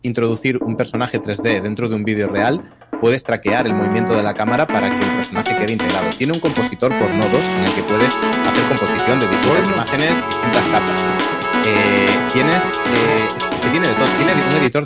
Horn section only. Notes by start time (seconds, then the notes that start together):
7.88 E4 G#4 A4 C#5
8.44 E4 G#4 A4 C#5
9.65 E4 G#4 A4 C#5
9.87 E4 G#4 A4 C#5
10.09 E4 G#4 A4 C#5
10.21 E4 G#4 A4 C#5
11.41 E4 G#4 A4 C#5
11.97 E4 G#4 A4 C#5
13.18 E4 G#4 A4 C#5
13.40 E4 G#4 A4 C#5
13.62 E4 G#4 A4 C#5
13.74 E4 G#4 A4 C#5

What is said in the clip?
introducir un personaje 3D dentro de un vídeo real, puedes traquear el movimiento de la cámara para que el personaje quede integrado. Tiene un compositor por nodos en el que puedes hacer composición de distintas Porno. imágenes, distintas capas. Eh, tienes, eh, es, es que tiene de todo. Tiene un editor